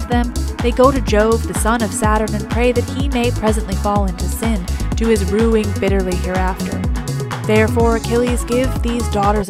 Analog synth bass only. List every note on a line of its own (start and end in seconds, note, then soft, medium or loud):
0.36 0.50 C#2 loud
0.84 0.91 C#2 medium
0.96 1.10 G#1 medium
1.32 1.46 D#2 medium
1.80 1.94 F#2 medium
2.28 2.42 C#2 medium
2.76 2.83 F#2 medium
2.88 3.02 F#2 medium
3.24 3.38 G#1 loud
3.72 3.86 C#2 medium
4.20 4.34 C#2 medium
4.68 4.75 C#2 medium
4.80 4.95 G#1 medium
5.16 5.31 D#2 medium
5.64 5.79 F#2 medium
6.12 6.27 C#2 medium
6.60 6.67 F#2 medium
6.72 6.86 F#2 loud
7.08 7.23 C#2 medium
8.04 8.19 C#2 loud
8.52 8.59 C#2 medium
8.64 8.78 G#1 medium
9.00 9.15 D#2 medium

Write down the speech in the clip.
to them, they go to Jove, the son of Saturn, and pray that he may presently fall into sin, to his ruing bitterly hereafter. Therefore, Achilles, give these daughters